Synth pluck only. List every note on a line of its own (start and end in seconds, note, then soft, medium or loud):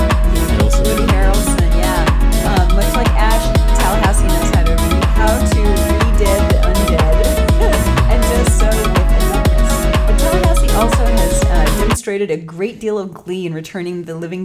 0.24 0.30 E4 medium
0.35 0.43 E4 loud
0.60 0.67 C#4 medium
0.73 0.79 C#4 loud
0.98 1.04 C#4 medium
1.09 1.16 C#4 loud
1.34 1.41 C#4 medium
1.47 1.53 C#4 loud
1.72 1.78 C#4 medium
1.83 1.90 C#4 loud
2.08 2.15 C#4 medium
2.21 2.27 C#4 loud
2.45 2.52 C#4 medium
2.57 2.64 D#4 loud
2.81 2.88 D#4 medium
2.94 3.01 D#4 loud
3.19 3.25 D#4 medium
3.31 3.38 D#4 loud
3.55 3.62 D#4 medium
3.68 3.74 D#4 loud
3.93 3.99 E5 medium
4.04 4.11 B4 medium
4.17 4.27 G#4 medium
4.29 4.40 D#4 medium
4.42 4.48 G#4 loud
4.54 4.61 C#4 loud
4.78 4.85 E4 loud
4.91 4.97 C#4 loud
5.16 5.22 E4 loud
5.27 5.34 C#4 loud
5.52 5.59 E4 loud
5.65 5.71 C#4 loud
5.89 5.96 E4 loud
6.01 6.08 C#4 loud
6.26 6.33 E4 loud
6.39 6.45 C#4 loud
6.63 6.69 A4 loud
6.75 6.82 E4 loud
6.99 7.06 A4 loud
7.12 7.19 E4 loud
7.37 7.43 A4 loud
7.49 7.56 E4 loud
7.73 7.80 A4 loud
7.86 7.92 E4 loud
8.11 8.17 A4 loud
8.22 8.29 E4 loud
8.47 8.54 F#4 loud
8.60 8.66 C#4 loud
8.85 8.91 F#4 loud
8.96 9.03 C#4 loud
9.21 9.28 F#4 loud
9.34 9.40 C#4 loud
9.58 9.65 F#4 loud
9.70 9.77 C#4 loud
9.95 10.02 F#4 loud
10.07 10.14 C#4 loud
10.32 10.38 F#4 loud
10.44 10.51 D#4 loud
10.68 10.75 G#4 loud
10.81 10.88 D#4 loud
11.06 11.12 G#4 loud
11.17 11.24 D#4 loud
11.42 11.49 G#4 loud
11.55 11.61 D#4 loud
11.80 11.86 E4 medium
11.91 11.95 D#4 medium